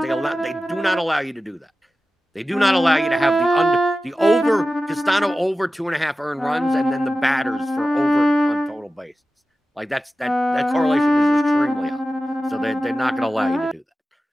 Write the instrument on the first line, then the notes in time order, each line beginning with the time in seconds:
duduk
0.08 E4
0.16 E4
0.22 E4
0.30 E4
0.37 E4
0.46 E4
0.53 E4
0.61 E4
0.68 E4
0.75 E4
0.82 E4
0.91 E4
2.50 C4
2.96 E4
3.20 E4
3.44 F4
4.18 E4
4.43 D4
4.51 D4
4.58 D4
4.65 D4
4.73 D4
4.81 D4
4.88 D4
4.95 D4
5.03 D4
5.11 D4
5.18 D4
5.26 D4
6.37 B3
6.61 C4
6.84 C4
6.91 C4
6.99 C4
7.06 C4
7.15 C4
7.21 C4
7.28 C4
7.35 C4
7.44 C4
7.52 C4
7.58 C4
7.66 C4
7.79 D4
10.22 B3
10.71 C4
10.96 D4
11.43 D4
11.67 C4
11.74 C4
11.81 C4
11.89 C4
11.98 C4
12.05 C4
12.12 C4
12.20 C4
12.27 C4
12.34 C4
12.42 C4
12.49 C4
12.57 C4
12.65 C4
12.73 C4
12.80 C4
12.88 C4
12.95 C4
13.02 C4
13.09 C4
13.18 C4
13.36 C4
13.58 E4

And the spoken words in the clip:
They allow they do not allow you to do that. They do not allow you to have the under the over Castano over two and a half earned runs and then the batters for over on total bases. Like that's that that correlation is extremely high. So they they're not going to allow you to do that.